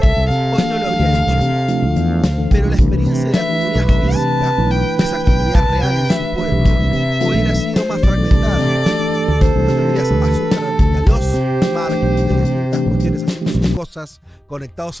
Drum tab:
HH |x--x--x--x--x--x--x--x--x--x--|x--x--x--x--x--x--x--x--x--x--|x--x--x--x--x--x--x--x--x--x--|x--x--x--x--x--x--x--x--x--x--|
SD |---o--o--o--o-----------o-----|------o-----------------o-----|------o-----------------o-----|---o--o-----o--o--------o-----|
BD |o--------------------------o--|o-----------o--------------o--|o-----------o--------------o--|o-----------o--------------o--|

HH |x--x--x--x--x--x--x--x--------|
SD |---o--o--o--------------o-o-o-|
BD |o-----------------------------|